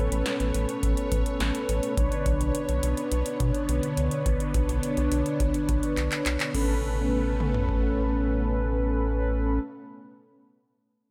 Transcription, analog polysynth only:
0.00 1.93 C#4 medium
0.00 1.93 A4 medium
0.00 1.93 B4 medium
1.97 6.51 D4 medium
1.97 6.51 B4 medium
1.97 6.51 C#5 medium
6.54 9.59 C#4 medium
6.54 9.59 A4 medium
6.54 9.59 B4 medium

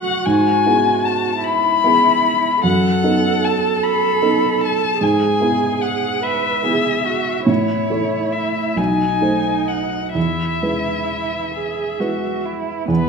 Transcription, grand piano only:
0.00 0.28 A3 soft
0.00 0.27 E4 soft
0.00 0.27 A4 soft
0.26 0.64 G#2 medium
0.66 1.81 B3 soft
0.66 1.81 E4 soft
0.66 1.81 G#4 soft
1.84 2.61 B3 soft
1.84 2.61 E4 soft
1.84 2.61 G#4 soft
2.64 3.02 F#2 medium
3.04 4.18 B3 soft
3.04 4.18 D#4 soft
3.04 4.18 A4 soft
4.22 4.98 B3 soft
4.22 4.98 D#4 soft
4.22 4.98 A4 soft
5.01 5.40 G#2 soft
5.40 6.60 B3 soft
5.40 6.60 E4 soft
5.40 6.60 G#4 soft
6.63 7.44 B3 soft
6.63 7.44 E4 soft
6.63 7.45 G#4 soft
7.47 7.89 A2 soft
7.90 8.74 A3 soft
7.90 8.74 E4 soft
7.90 8.74 C#5 soft
8.76 9.20 B1 soft
9.21 10.11 A3 soft
9.21 10.11 D#4 soft
9.21 10.12 C5 soft
10.15 10.61 E2 soft
10.62 11.97 G#3 soft
10.62 11.97 E4 soft
10.62 11.98 B4 soft
12.00 12.85 G#3 soft
12.00 12.85 E4 soft
12.00 12.85 B4 soft
12.88 13.08 E2 medium

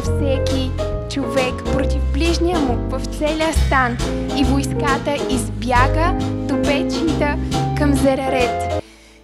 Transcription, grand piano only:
0.05 0.34 D#4 medium
0.05 0.32 A#4 medium
0.34 0.89 D#4 medium
0.34 0.78 G#4 medium
0.34 0.75 C5 medium
0.79 1.22 G#4 medium
0.79 1.23 D#5 medium
1.21 1.62 A#3 medium
1.21 1.63 C#4 medium
1.21 1.63 F4 medium
1.21 1.63 G#4 medium
1.21 1.67 C#5 medium
1.65 1.79 A#3 medium
1.65 1.79 C#4 medium
1.65 1.79 E4 medium
1.65 1.79 G4 medium
1.65 3.09 C5 medium
2.52 3.09 A#3 medium
2.52 3.09 C#4 medium
2.52 3.09 E4 medium
2.52 3.10 G4 medium
4.03 4.28 C4 medium
4.03 4.71 F4 medium
4.03 4.71 G#4 medium
4.03 4.71 C5 medium
4.29 4.85 G#3 medium
4.29 4.85 C4 medium
4.29 4.85 D#4 medium
4.29 4.86 G5 medium
4.75 4.89 A#3 medium
4.75 4.89 A#4 medium
4.91 5.18 A#3 medium
4.91 5.18 A#4 medium
5.20 5.33 G#3 medium
5.20 5.33 D#4 medium
5.20 5.33 F4 medium
5.20 5.33 G#4 medium
5.78 6.04 D#4 medium
5.78 6.47 G#4 medium
5.78 6.47 C5 medium
5.78 6.46 D#5 medium
6.04 6.61 G#3 medium
6.04 6.51 C4 medium
6.04 6.61 D#4 medium
6.04 6.61 G5 medium
6.52 6.65 C4 medium
6.52 6.65 F4 medium
6.52 6.65 G#4 medium
6.52 6.65 C5 medium
6.67 6.94 C4 medium
6.67 6.94 F4 medium
6.67 6.94 G#4 medium
6.67 6.94 C5 medium
6.94 7.09 A#3 medium
6.94 7.08 A#4 medium
7.06 7.74 G#3 medium
7.06 7.75 C4 soft
7.06 7.75 D#4 soft
7.06 7.53 G4 medium
7.54 7.81 G4 medium
7.54 8.22 G5 medium
7.81 7.94 G#3 medium
7.81 7.95 C4 medium
7.81 7.95 D#4 medium
7.81 7.95 G4 medium
8.26 8.41 F4 medium
8.26 8.41 G#4 medium
8.26 8.41 C5 medium
8.26 8.40 F5 medium
8.42 8.69 F4 medium
8.42 8.70 G#4 medium
8.42 8.69 C5 medium
8.42 8.69 F5 medium
8.71 8.80 D#4 medium
8.71 8.80 G#4 medium
8.71 8.79 C5 medium
8.71 8.79 D#5 medium

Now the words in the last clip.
всеки човек против ближния му в целия стан и войската избяга до Бечида към Зерарет,